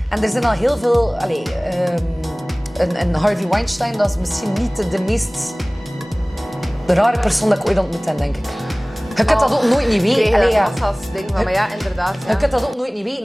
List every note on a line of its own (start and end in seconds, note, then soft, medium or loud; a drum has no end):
0.00 0.24 C#2 medium
0.00 8.20 B5 medium
0.06 snare soft
0.16 1.17 E3 medium
0.16 1.18 B3 medium
0.16 1.18 D#4 medium
0.16 1.18 F#4 loud
0.16 open hi-hat loud
0.16 ride medium
0.32 0.63 C#3 loud
0.32 closed hi-hat medium
0.42 kick loud
0.42 snare loud
0.42 closed hi-hat medium
0.42 ride medium
0.68 0.79 C#2 loud
0.68 open hi-hat medium
0.68 ride medium
0.84 cross-stick medium
0.84 closed hi-hat medium
0.94 1.13 G#2 loud
0.94 kick loud
0.94 closed hi-hat medium
0.94 ride medium
1.20 1.30 C#3 medium
1.20 2.21 E3 medium
1.20 2.21 B3 medium
1.20 2.21 D#4 medium
1.20 2.21 F#4 medium
1.20 open hi-hat loud
1.20 ride medium
1.35 closed hi-hat soft
1.46 1.65 E2 medium
1.46 kick loud
1.46 snare loud
1.46 closed hi-hat medium
1.46 ride medium
1.61 snare medium
1.72 1.91 C#3 loud
1.72 open hi-hat medium
1.72 ride medium
1.87 cross-stick medium
1.87 closed hi-hat medium
1.98 2.31 C#2 medium
1.98 kick loud
1.98 closed hi-hat medium
1.98 ride medium
2.23 3.90 E3 medium
2.23 3.90 B3 medium
2.23 3.90 D#4 medium
2.23 3.91 F#4 loud
2.23 open hi-hat loud
2.23 ride medium
2.39 2.70 C#3 loud
2.39 closed hi-hat soft
2.49 kick loud
2.49 snare loud
2.49 closed hi-hat medium
2.49 ride medium
2.75 2.85 C#2 loud
2.75 open hi-hat medium
2.75 ride medium
2.90 cross-stick medium
2.90 snare soft
2.90 closed hi-hat soft
3.01 3.20 G#2 loud
3.01 kick loud
3.01 closed hi-hat medium
3.01 ride medium
3.16 cross-stick medium
3.27 3.37 C#3 medium
3.27 open hi-hat loud
3.27 ride medium
3.42 snare soft
3.42 closed hi-hat soft
3.53 3.72 E2 medium
3.53 kick loud
3.53 snare loud
3.53 closed hi-hat medium
3.53 ride medium
3.68 snare soft
3.79 3.97 C#3 loud
3.79 open hi-hat medium
3.94 4.28 E3 medium
3.94 4.28 B3 medium
3.94 4.28 D#4 medium
3.94 4.28 G#4 medium
3.94 closed hi-hat medium
3.94 ride soft
4.05 4.38 C#2 medium
4.05 kick loud
4.05 closed hi-hat medium
4.05 ride medium
4.20 snare soft
4.30 5.31 E3 medium
4.30 5.31 B3 medium
4.30 5.32 D#4 medium
4.30 5.32 F#4 loud
4.30 open hi-hat loud
4.30 ride medium
4.46 4.76 C#3 loud
4.46 closed hi-hat soft
4.56 kick loud
4.56 snare loud
4.56 closed hi-hat medium
4.56 ride medium
4.82 4.92 C#2 medium
4.82 open hi-hat medium
4.82 ride medium
4.97 cross-stick medium
4.97 closed hi-hat soft
5.08 5.27 G#2 loud
5.08 kick loud
5.08 closed hi-hat medium
5.08 ride medium
5.33 5.44 C#3 medium
5.33 6.35 E3 medium
5.33 6.35 B3 medium
5.33 6.35 D#4 medium
5.33 6.35 F#4 medium
5.33 open hi-hat loud
5.33 ride medium
5.49 closed hi-hat soft
5.60 5.79 E2 medium
5.60 kick loud
5.60 snare loud
5.60 closed hi-hat medium
5.60 ride medium
5.75 snare medium
5.86 6.04 C#3 loud
5.86 open hi-hat medium
5.86 ride medium
6.01 cross-stick medium
6.01 closed hi-hat medium
6.12 6.44 C#2 medium
6.12 kick loud
6.12 closed hi-hat medium
6.12 ride medium
6.37 7.38 E3 medium
6.37 7.39 B3 medium
6.37 7.39 D#4 medium
6.37 7.39 F#4 medium
6.37 open hi-hat loud
6.37 ride medium
6.52 6.83 C#3 loud
6.52 closed hi-hat soft
6.63 kick loud
6.63 snare loud
6.63 closed hi-hat medium
6.63 ride medium
6.89 6.99 C#2 loud
6.89 open hi-hat medium
6.89 ride medium
7.04 cross-stick medium
7.04 snare soft
7.04 closed hi-hat soft
7.15 kick loud
7.15 closed hi-hat medium
7.15 ride medium
7.30 7.61 C#3 loud
7.30 cross-stick medium
7.41 7.53 E3 medium
7.41 7.53 B3 medium
7.41 7.53 D#4 medium
7.41 7.53 F#4 medium
7.41 open hi-hat loud
7.41 ride medium
7.56 snare soft
7.56 closed hi-hat soft
7.66 kick loud
7.66 snare loud
7.66 closed hi-hat medium
7.66 ride medium
7.82 snare soft
7.92 8.42 E3 medium
7.92 8.42 A3 medium
7.92 8.42 C4 medium
7.92 8.42 F#4 medium
7.92 open hi-hat medium
8.08 closed hi-hat medium
8.08 ride soft
8.18 8.51 C2 medium
8.18 12.74 A5 medium
8.18 kick loud
8.18 closed hi-hat medium
8.18 ride medium
8.18 high conga loud
8.18 cabasa soft
8.34 snare soft
8.44 9.45 E3 medium
8.44 9.45 A3 medium
8.44 9.45 C4 medium
8.44 9.46 F#4 loud
8.44 open hi-hat loud
8.44 ride medium
8.44 muted conga soft
8.44 cabasa medium
8.59 8.90 C3 loud
8.59 closed hi-hat soft
8.59 high conga medium
8.59 cabasa soft
8.70 kick loud
8.70 snare loud
8.70 closed hi-hat medium
8.70 ride medium
8.70 muted conga medium
8.70 cabasa soft
8.96 9.06 C2 loud
8.96 open hi-hat medium
8.96 ride medium
8.96 low conga medium
8.96 cabasa medium
9.11 cross-stick medium
9.11 closed hi-hat soft
9.11 muted conga medium
9.11 high conga loud
9.11 cabasa soft
9.22 9.41 G#2 loud
9.22 kick loud
9.22 closed hi-hat medium
9.22 ride medium
9.22 cabasa soft
9.37 muted conga medium
9.47 9.58 C3 medium
9.47 10.48 E3 medium
9.47 10.49 A3 medium
9.47 10.49 C4 medium
9.47 10.49 F#4 medium
9.47 open hi-hat loud
9.47 ride medium
9.47 high conga medium
9.47 cabasa medium
9.63 closed hi-hat soft
9.63 cabasa soft
9.73 9.92 D#2 medium
9.73 kick loud
9.73 snare loud
9.73 closed hi-hat medium
9.73 ride medium
9.73 muted conga soft
9.73 cabasa soft
9.89 snare medium
9.89 high conga medium
9.99 10.18 C3 loud
9.99 open hi-hat medium
9.99 ride medium
9.99 muted conga medium
9.99 cabasa medium
10.15 cross-stick medium
10.15 closed hi-hat medium
10.15 cabasa soft
10.25 10.58 C2 medium
10.25 kick loud
10.25 closed hi-hat medium
10.25 ride medium
10.25 high conga medium
10.25 cabasa soft
10.41 muted conga soft
10.51 12.18 E3 medium
10.51 12.18 A3 medium
10.51 12.18 C4 medium
10.51 12.18 F#4 loud
10.51 open hi-hat loud
10.51 ride medium
10.51 cabasa medium
10.66 10.97 C3 loud
10.66 closed hi-hat medium
10.66 muted conga medium
10.66 high conga medium
10.66 cabasa soft
10.77 kick loud
10.77 snare loud
10.77 closed hi-hat medium
10.77 ride medium
10.77 cabasa soft
11.02 11.13 C2 medium
11.02 open hi-hat medium
11.02 ride medium
11.02 muted conga soft
11.02 cabasa medium
11.18 cross-stick medium
11.18 snare soft
11.18 closed hi-hat soft
11.18 high conga medium
11.18 cabasa soft
11.29 11.47 G#2 loud
11.29 kick loud
11.29 closed hi-hat medium
11.29 ride medium
11.29 muted conga medium
11.29 cabasa soft
11.44 cross-stick medium
11.55 11.65 C3 medium
11.55 open hi-hat loud
11.55 ride medium
11.55 high conga medium
11.55 cabasa medium
11.70 snare soft
11.70 closed hi-hat soft
11.70 muted conga soft
11.70 cabasa soft
11.80 11.99 D#2 medium
11.80 kick loud
11.80 snare loud
11.80 closed hi-hat medium
11.80 ride medium
11.80 cabasa soft
11.95 snare soft
11.95 muted conga medium
11.95 high conga medium
12.06 12.25 C3 loud
12.06 open hi-hat medium
12.06 cabasa medium
12.21 12.55 E3 medium
12.21 12.56 A3 medium
12.21 12.56 C4 medium
12.21 12.56 G#4 medium
12.21 closed hi-hat medium
12.21 ride soft
12.21 cabasa soft
12.32 12.65 C2 medium
12.32 kick loud
12.32 closed hi-hat medium
12.32 ride medium
12.32 muted conga soft
12.32 high conga medium
12.32 cabasa soft
12.47 snare soft
12.57 12.74 E3 medium
12.57 12.74 A3 medium
12.57 12.74 C4 medium
12.57 12.74 F#4 loud
12.57 open hi-hat loud
12.57 ride medium
12.57 muted conga medium
12.57 cabasa medium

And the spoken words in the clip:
En er zijn al heel veel... Allee, ehm, een, een Harvey Weinstein, dat is misschien niet de, de meest rare persoon dat ik ooit ontmoet heb, denk ik. Je kunt dat Oh, ook nooit niet weten. Allee, ja. massa's dingen van, maar ja, inderdaad. Je Ja. kunt dat ook nooit niet weten.